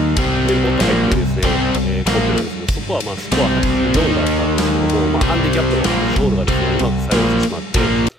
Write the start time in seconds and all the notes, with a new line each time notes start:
Already playing: D#2 D#3 A#3 D#4
0.17 C2 C3 G3 C4, kick, ride
0.48 ride
0.80 A#1 A#2 F3 A#3, snare, ride
1.11 C2 C3 G3, kick, ride
1.43 C2 C3 G3 C4, kick, ride
1.74 C2 C3 G3, ride
2.06 A#1 A#2 F3 A#3, snare, ride
2.38 ride
2.68 kick, ride
3.00 ride
3.17 snare
3.32 C2 C3 G3 C4, snare, ride
3.63 kick, ride
3.94 D#2 D#3 A#3 D#4, kick, ride
4.26 ride
4.58 snare, ride
4.89 ride
5.21 C2 C3 G3 C4, kick, ride
5.53 ride
5.70 snare
5.84 A#1 A#2 F3 A#3, snare, ride
6.16 C2 C3 G3, kick, ride
6.48 C2 C3 G3 C4, kick, ride
6.79 C2 C3 G3, ride
7.11 A#1 A#2 F3 A#3, snare, ride
7.43 ride
7.74 A#1 A#2 F3 A#3, kick, ride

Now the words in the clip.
メルポット入っていうですね、えー、コンペなんですけど、そこはまあスコア84だったんですけども、まあハンディキャップとか隠しホールがですね、うまく作用してしまって、